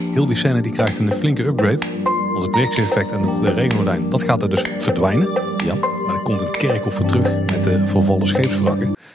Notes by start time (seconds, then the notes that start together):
Already playing: F3 G3 A#3 D4 F4 G4 A#4 D5
0.79 low woodblock
0.87 finger snap
1.11 low woodblock
1.58 low woodblock
1.82 finger snap
2.06 C6, low woodblock
2.54 A#5
2.76 finger snap
2.92 low woodblock
3.20 F3 A#3 G4
3.25 D4 G4
3.47 low woodblock
3.71 finger snap
4.57 low woodblock
4.65 finger snap
4.89 low woodblock
5.36 low woodblock
5.60 finger snap
5.83 C6, low woodblock
6.54 finger snap
6.69 low woodblock
6.98 G2 E3 D4 E4 C5
7.02 C4 D4 G4
7.25 low woodblock
7.49 finger snap
8.35 low woodblock
8.44 finger snap
8.67 low woodblock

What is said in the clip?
Heel die scène die krijgt een flinke upgrade. Want het projectieeffect en het regengordijn, dat gaat er dus verdwijnen. Ja. Maar er komt een kerkhof voor terug met de vervallen scheepswrakken.